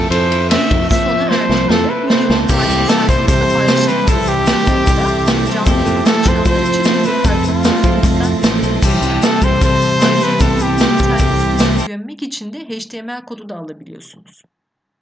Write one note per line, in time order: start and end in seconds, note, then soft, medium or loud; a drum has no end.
0.00 0.32 F3 medium
0.00 0.51 C4 medium
0.00 0.31 E4 medium
0.00 0.11 A4 medium
0.10 0.56 F2 loud
0.10 0.69 A4 medium
0.10 0.48 C5 loud
0.10 ride medium
0.32 1.31 E4 medium
0.32 ride medium
0.50 1.09 C4 medium
0.50 0.88 E5 medium
0.50 snare loud
0.50 ride medium
0.71 0.86 F2 loud
0.71 1.29 A4 medium
0.71 kick medium
0.71 ride medium
0.90 1.90 F3 medium
0.90 1.36 F3 medium
0.90 1.31 E5 medium
0.90 kick loud
0.90 snare medium
1.10 2.09 C4 medium
1.29 1.69 A4 medium
1.29 1.71 C5 loud
1.29 snare medium
1.49 1.65 C2 medium
1.49 1.89 E4 medium
1.49 snare medium
1.69 1.85 F2 loud
1.69 1.91 A4 medium
1.69 2.29 A4 medium
1.69 snare medium
1.90 2.49 E4 medium
1.90 2.10 B4 medium
2.08 2.49 C4 medium
2.08 2.39 C5 medium
2.08 snare loud
2.30 2.45 C#2 medium
2.30 2.49 A4 medium
2.30 snare medium
2.48 2.64 C2 medium
2.48 2.89 C3 loud
2.48 2.89 E3 loud
2.48 2.90 G3 loud
2.48 2.89 C4 loud
2.48 2.90 E4 loud
2.48 2.90 G4 loud
2.48 5.63 G4 medium
2.48 2.90 A4 loud
2.48 11.87 E5 medium
2.48 8.79 A5 medium
2.48 11.87 C6 medium
2.48 kick loud
2.48 crash loud
2.48 shaker loud
2.69 2.84 C2 medium
2.69 shaker medium
2.89 3.07 C3 loud
2.89 3.08 E3 medium
2.89 3.08 G3 loud
2.89 3.09 C4 loud
2.89 3.09 E4 loud
2.89 3.08 A4 loud
2.89 3.09 A4 loud
2.89 snare loud
2.89 open hi-hat medium
2.89 shaker loud
3.08 3.24 C2 loud
3.08 3.27 C3 loud
3.08 3.28 E3 loud
3.08 3.27 G3 loud
3.08 3.29 C4 loud
3.08 3.29 E4 loud
3.08 3.29 A4 loud
3.08 3.27 C5 loud
3.08 kick loud
3.08 shaker medium
3.28 3.67 C3 medium
3.28 3.88 C3 medium
3.28 3.68 E3 loud
3.28 3.68 G3 loud
3.28 3.69 C4 loud
3.28 3.69 E4 loud
3.28 3.69 A4 loud
3.28 3.89 C5 loud
3.28 kick loud
3.28 open hi-hat medium
3.28 shaker loud
3.49 shaker medium
3.68 3.86 C3 medium
3.68 3.88 E3 medium
3.68 3.87 G3 medium
3.68 3.88 C4 medium
3.68 3.88 E4 loud
3.68 3.89 A4 loud
3.68 snare loud
3.68 open hi-hat medium
3.68 shaker medium
3.88 4.06 C3 medium
3.88 4.08 E3 medium
3.88 4.07 G3 loud
3.88 4.08 C4 medium
3.88 4.08 E4 medium
3.88 4.09 A4 loud
3.88 4.11 B4 loud
3.88 shaker medium
4.07 4.52 C2 medium
4.07 4.46 C3 loud
4.07 4.47 E3 loud
4.07 4.46 G3 loud
4.07 4.47 C4 loud
4.07 4.48 E4 loud
4.07 4.30 A4 loud
4.07 4.48 A4 loud
4.07 kick loud
4.07 open hi-hat medium
4.07 shaker loud
4.26 5.46 G4 loud
4.26 shaker medium
4.46 4.65 C3 medium
4.46 4.67 E3 medium
4.46 4.66 G3 loud
4.46 4.67 C4 medium
4.46 4.67 E4 loud
4.46 4.68 A4 loud
4.46 snare loud
4.46 open hi-hat medium
4.46 shaker medium
4.67 4.85 C3 medium
4.67 4.82 C3 loud
4.67 4.86 E3 loud
4.67 4.86 G3 medium
4.67 4.87 C4 loud
4.67 4.87 E4 loud
4.67 4.88 A4 loud
4.67 kick medium
4.67 shaker medium
4.86 5.47 C2 loud
4.86 5.25 C3 medium
4.86 5.26 E3 loud
4.86 5.26 G3 loud
4.86 5.27 C4 loud
4.86 5.27 E4 loud
4.86 5.27 A4 loud
4.86 kick loud
4.86 open hi-hat medium
4.86 shaker loud
5.07 shaker medium
5.26 5.44 C3 medium
5.26 5.46 E3 medium
5.26 5.45 G3 loud
5.26 5.46 C4 medium
5.26 5.47 E4 medium
5.26 5.47 A4 loud
5.26 snare loud
5.26 open hi-hat medium
5.26 shaker medium
5.46 5.64 C3 medium
5.46 5.66 E3 medium
5.46 5.65 G3 medium
5.46 5.66 C4 medium
5.46 5.67 E4 loud
5.46 5.67 A4 loud
5.46 shaker medium
5.66 5.81 F2 medium
5.66 6.05 F3 medium
5.66 8.80 F3 medium
5.66 6.05 A3 loud
5.66 6.05 C4 loud
5.66 6.06 E4 loud
5.66 6.07 G4 medium
5.66 6.06 A4 loud
5.66 kick loud
5.66 open hi-hat medium
5.66 shaker medium
5.86 6.01 F2 loud
5.86 shaker medium
6.05 6.25 F3 medium
6.05 6.25 A3 loud
6.05 6.25 C4 medium
6.05 6.26 E4 loud
6.05 6.30 A4 loud
6.05 6.26 A4 loud
6.05 snare loud
6.05 open hi-hat medium
6.05 shaker medium
6.25 6.40 F2 loud
6.25 6.44 F3 loud
6.25 6.45 A3 medium
6.25 6.45 C4 loud
6.25 6.46 E4 loud
6.25 6.46 A4 loud
6.25 6.47 C5 medium
6.25 kick medium
6.25 shaker medium
6.45 6.83 F3 medium
6.45 7.05 F3 loud
6.45 6.85 A3 loud
6.45 6.85 C4 loud
6.45 6.85 E4 loud
6.45 6.85 A4 loud
6.45 7.07 C5 loud
6.45 kick loud
6.45 open hi-hat medium
6.45 shaker medium
6.65 shaker medium
6.84 7.03 F3 medium
6.84 7.04 A3 medium
6.84 7.04 C4 medium
6.84 7.05 E4 loud
6.84 7.05 A4 loud
6.84 snare loud
6.84 open hi-hat medium
6.84 shaker medium
7.04 7.23 F3 medium
7.04 7.24 A3 medium
7.04 7.24 C4 medium
7.04 7.25 E4 loud
7.04 7.25 A4 medium
7.04 7.28 B4 medium
7.04 shaker medium
7.24 7.69 F2 medium
7.24 7.63 F3 loud
7.24 7.64 A3 loud
7.24 7.64 C4 loud
7.24 7.65 E4 loud
7.24 7.65 A4 loud
7.24 7.45 A4 medium
7.24 kick loud
7.24 open hi-hat medium
7.24 shaker medium
7.44 8.33 F4 medium
7.44 shaker medium
7.64 7.83 F3 medium
7.64 7.84 A3 medium
7.64 7.84 C4 loud
7.64 7.84 E4 medium
7.64 7.85 A4 loud
7.64 snare loud
7.64 open hi-hat medium
7.64 shaker medium
7.83 7.99 F3 medium
7.83 8.02 F3 medium
7.83 8.03 A3 medium
7.83 8.03 C4 loud
7.83 8.03 E4 loud
7.83 8.04 A4 loud
7.83 kick loud
7.83 shaker medium
8.03 8.33 F2 loud
8.03 8.42 F3 medium
8.03 8.43 A3 medium
8.03 8.43 C4 loud
8.03 8.43 E4 loud
8.03 8.44 A4 loud
8.03 kick loud
8.03 open hi-hat medium
8.03 shaker loud
8.23 shaker medium
8.43 8.61 A1 medium
8.43 8.61 F3 medium
8.43 8.62 A3 medium
8.43 8.62 C4 medium
8.43 8.62 E4 medium
8.43 8.63 A4 medium
8.43 snare loud
8.43 open hi-hat medium
8.43 shaker loud
8.62 8.81 B1 medium
8.62 8.81 F3 medium
8.62 8.82 A3 medium
8.62 8.83 C4 medium
8.62 8.83 E4 medium
8.62 8.83 A4 loud
8.62 shaker medium
8.82 8.97 C2 medium
8.82 9.21 C3 medium
8.82 9.21 E3 loud
8.82 9.22 G3 loud
8.82 9.22 C4 loud
8.82 9.22 E4 loud
8.82 11.87 G4 medium
8.82 9.26 G4 medium
8.82 9.22 A4 loud
8.82 11.87 A5 medium
8.82 kick loud
8.82 crash loud
8.82 shaker loud
9.02 9.17 C2 medium
9.02 shaker medium
9.21 9.40 C3 medium
9.21 9.40 E3 medium
9.21 9.41 G3 medium
9.21 9.42 C4 loud
9.21 9.42 E4 medium
9.21 9.42 A4 loud
9.21 9.45 A4 loud
9.21 snare loud
9.21 open hi-hat medium
9.21 shaker loud
9.41 9.57 C2 loud
9.41 9.59 C3 medium
9.41 9.60 E3 loud
9.41 9.60 G3 loud
9.41 9.61 C4 loud
9.41 9.61 E4 loud
9.41 9.61 A4 loud
9.41 9.63 C5 loud
9.41 kick loud
9.41 shaker medium
9.60 9.99 C3 medium
9.60 10.21 C3 medium
9.60 10.00 E3 loud
9.60 10.00 G3 loud
9.60 10.01 C4 loud
9.60 10.01 E4 loud
9.60 10.01 A4 loud
9.60 10.25 C5 loud
9.60 kick loud
9.60 open hi-hat medium
9.60 shaker loud
9.81 shaker medium
10.00 10.19 C3 loud
10.00 10.20 E3 medium
10.00 10.20 G3 loud
10.00 10.20 C4 medium
10.00 10.21 E4 loud
10.00 10.21 A4 loud
10.00 snare loud
10.00 open hi-hat medium
10.00 shaker loud
10.20 10.38 C3 medium
10.20 10.39 E3 medium
10.20 10.39 G3 medium
10.20 10.40 C4 medium
10.20 10.40 E4 loud
10.20 10.41 A4 loud
10.20 10.43 B4 loud
10.20 shaker medium
10.39 10.85 C2 medium
10.39 10.78 C3 loud
10.39 10.79 E3 loud
10.39 10.79 G3 loud
10.39 10.80 C4 loud
10.39 10.80 E4 loud
10.39 10.80 A4 loud
10.39 10.64 A4 medium
10.39 kick loud
10.39 open hi-hat medium
10.39 shaker loud
10.59 11.80 G4 loud
10.59 shaker medium
10.78 10.97 C3 medium
10.78 10.99 E3 medium
10.78 10.98 G3 loud
10.78 10.99 C4 loud
10.78 10.99 E4 loud
10.78 11.00 A4 loud
10.78 snare loud
10.78 open hi-hat medium
10.78 shaker loud
10.98 11.17 C3 medium
10.98 11.15 C3 loud
10.98 11.18 E3 loud
10.98 11.18 G3 loud
10.98 11.19 C4 medium
10.98 11.19 E4 medium
10.98 11.20 A4 loud
10.98 kick medium
10.98 shaker medium
11.18 11.79 C2 loud
11.18 11.56 C3 loud
11.18 11.58 E3 loud
11.18 11.57 G3 medium
11.18 11.58 C4 loud
11.18 11.58 E4 loud
11.18 11.59 A4 loud
11.18 kick loud
11.18 open hi-hat medium
11.18 shaker loud
11.38 shaker medium
11.58 11.77 C3 medium
11.58 11.78 E3 medium
11.58 11.77 G3 loud
11.58 11.78 C4 loud
11.58 11.79 E4 loud
11.58 11.79 A4 loud
11.58 snare loud
11.58 open hi-hat medium
11.58 shaker medium
11.78 11.87 C3 medium
11.78 11.87 E3 medium
11.78 11.87 G3 medium
11.78 11.87 C4 medium
11.78 11.87 E4 loud
11.78 11.87 A4 loud
11.78 shaker medium